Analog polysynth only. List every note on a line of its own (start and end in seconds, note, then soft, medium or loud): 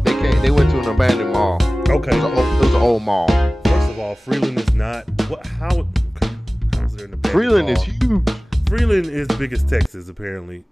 0.06 0.42 C#4 medium
0.06 0.42 D#4 medium
0.06 0.43 G#4 medium
0.06 0.43 C5 loud
0.57 0.94 C#4 medium
0.57 0.94 F4 medium
0.57 0.94 F#4 medium
0.57 0.94 A#4 loud
1.08 1.45 C#4 loud
1.08 1.45 F4 medium
1.08 1.45 F#4 loud
1.08 1.45 A#4 loud
1.60 1.96 C#4 medium
1.60 1.96 F4 medium
1.60 1.96 F#4 medium
1.60 1.97 C5 medium
2.11 2.37 C#4 loud
2.11 2.36 F4 medium
2.11 2.37 F#4 medium
2.11 2.37 A#4 loud
2.37 2.61 D#4 loud
2.37 2.62 F4 medium
2.37 2.62 G#4 medium
2.37 2.62 C5 loud
2.62 2.81 D#4 loud
2.62 2.81 F4 loud
2.62 2.81 G#4 loud
2.62 2.81 C5 loud
3.28 3.45 D#4 loud
3.28 3.45 F4 loud
3.28 3.45 G#4 loud
3.28 3.45 C5 loud
3.65 3.83 D#4 loud
3.65 3.83 F4 loud
3.65 3.83 G#4 loud
3.65 3.84 C#5 loud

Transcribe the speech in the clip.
They can't. They went to an abandoned mall. Okay. It was, old, it was an old mall. First of all, Freeland is not what. How? Okay. How was there in the back? Freeland is huge. Freeland is big as Texas, apparently.